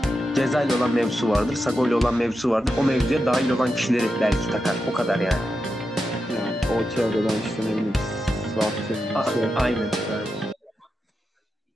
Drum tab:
CC |------x-|x-------|--------|--------|
HH |xxxxxx--|-xxxxxxx|xxxxxxxx|xxxxxxxx|
TB |--x-----|--x---x-|--x---x-|--x---x-|
SD |--o-----|--o---o-|--o---o-|--o---o-|
BD |o---o-o-|oo---o--|o---o---|oo---o--|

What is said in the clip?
Ceza ile olan mevzusu vardır. Sago ile olan mevzusu vardır. O mevzuya dahil olan kişileri belki takar. O kadar yani. Yani o çevreden işte ne bileyim sahte aynen. belki.